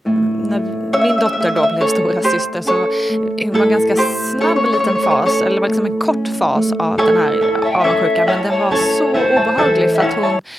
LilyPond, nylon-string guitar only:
\new Staff \with { instrumentName = "Nylon-string guitar" } { \time 4/4 \key a \phrygian \tempo 4 = 69 a,8 a8 cis'8 a8 cis'8 a8 cis'8 a8 | a,8 a8 cis'8 a8 cis'8 a8 cis'8 a8 | a,8 e'8 cis'8 e'8 cis'8 e'8 e8 e'8 | }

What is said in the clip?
när min dotter då blev stora syster så var det en ganska snabb liten fas, eller liksom en kort fas av den här avundsjukan. Men den var så obehaglig för att hon,